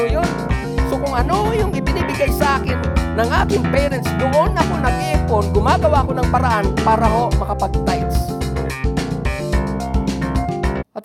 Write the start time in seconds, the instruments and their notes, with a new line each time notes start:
Already playing: tine electric piano E5
0.09 tine electric piano D3 G3 C4 F4 A4, kick
0.22 slap bass A#1, tine electric piano D5, snare, closed hi-hat
0.38 closed hi-hat
0.49 slap bass C3, kick, snare, open hi-hat, low conga
0.62 tine electric piano D3 G3 C4 F4 A#4, muted slap bass stroke
0.78 slap bass C2, tine electric piano C5, kick, closed hi-hat
0.92 closed hi-hat
1.04 tine electric piano F5, closed hi-hat
1.17 tine electric piano D3 G3 C4 F4 C5, kick, closed hi-hat
1.33 snare, closed hi-hat
1.44 slap bass C2, closed hi-hat, high conga
1.59 kick, closed hi-hat, low conga
1.71 tine electric piano D3 G3 C4 F4 C5, high conga
1.86 slap bass C2, kick, closed hi-hat
2.00 slap bass C2
2.13 slap bass C3, closed hi-hat, low conga
2.27 tine electric piano D3 G3 C4 F4 G4, muted slap bass stroke, kick, closed hi-hat
2.40 slap bass D2, snare, closed hi-hat
2.55 closed hi-hat, high conga
2.67 slap bass E2, tine electric piano C#4 C#5, high tom, high conga, low conga
2.80 tine electric piano D3 G3 C4 F4 C5, floor tom
2.96 slap bass E2, kick, closed hi-hat
3.24 snare, closed hi-hat
3.35 tine electric piano C#3 F#3 B3 E4 A4, kick, snare, closed hi-hat
3.50 tine electric piano B3 E4 F#4 B4, snare, closed hi-hat
3.64 slap bass E2, high conga
3.78 kick, closed hi-hat
3.90 tine electric piano C#3 F#3 B3 E4 A4, muted slap bass stroke, closed hi-hat, high conga
4.05 slap bass E2, closed hi-hat
4.19 slap bass E2, closed hi-hat
4.32 slap bass E3, closed hi-hat
4.45 tine electric piano C#3 F#3 B3 E4 F#4, muted slap bass stroke, kick
4.60 slap bass D2, snare, closed hi-hat
4.73 closed hi-hat, high conga
4.86 slap bass E3, tine electric piano F#4 B4 D5 F#5, kick, snare, open hi-hat, low conga
5.00 tine electric piano C#3 F#3 B3 E4 F#4, muted slap bass stroke
5.14 slap bass E2, kick, closed hi-hat
5.28 closed hi-hat
5.42 snare, closed hi-hat
5.55 tine electric piano C#3 F#3 B3 E4 A4, kick, closed hi-hat
5.68 tine electric piano E4 E5, snare, closed hi-hat
5.72 tine electric piano A4 B4
5.81 slap bass E2, closed hi-hat, high conga
5.95 kick, closed hi-hat, low conga
6.08 tine electric piano C#3 F#3 B3 E4 A4, muted slap bass stroke, high conga
6.23 slap bass E2, kick, closed hi-hat
6.36 slap bass E2
6.50 slap bass E3, closed hi-hat
6.63 tine electric piano C#3 F#3 B3 E4 A4, muted slap bass stroke, kick, snare, closed hi-hat
6.77 slap bass D2, snare, closed hi-hat
6.91 closed hi-hat, high conga
7.04 slap bass E3, tine electric piano G4 C5 D5 G5, kick, open hi-hat, low conga
7.17 tine electric piano C#3 F#3 B3 E4 A4, muted slap bass stroke, closed hi-hat
7.31 slap bass C2, kick, closed hi-hat
7.60 closed hi-hat
7.73 tine electric piano D3 G3 C4 F4 A4, kick, closed hi-hat
7.87 tine electric piano F4 C5 D5 F5, snare, closed hi-hat
8.01 slap bass C2, high conga
8.15 kick, closed hi-hat, low conga
8.28 tine electric piano D3 G3 C4 F4 A4, muted slap bass stroke, closed hi-hat, high conga
8.41 slap bass C2, closed hi-hat
8.56 slap bass C2, closed hi-hat
8.69 slap bass C3, closed hi-hat
8.83 tine electric piano D3 G3 C4 F4 A4, muted slap bass stroke, kick, snare
8.97 slap bass A#1, tine electric piano E5, snare, closed hi-hat
9.11 closed hi-hat, high conga
9.25 slap bass C3, tine electric piano D5, kick, open hi-hat, low conga
9.38 tine electric piano D3 G3 C4 F4 A4, muted slap bass stroke
9.52 slap bass C2, kick, closed hi-hat
9.67 closed hi-hat
9.80 tine electric piano F5, closed hi-hat
9.94 tine electric piano D3 G3 C4 F4 A4, kick, closed hi-hat
10.07 snare, closed hi-hat
10.21 slap bass C2, closed hi-hat, high conga
10.35 tine electric piano F5, kick, closed hi-hat, low conga
10.47 tine electric piano D3 G3 C4 F4 G4, snare, high conga
10.63 slap bass C2, kick, closed hi-hat
10.75 slap bass C2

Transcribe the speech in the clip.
ho yun. So kung ano yung ibinibigay sa akin ng aking parents, doon ako nag-iipon, gumagawa ako ng paraan para ho makapag-tithes. At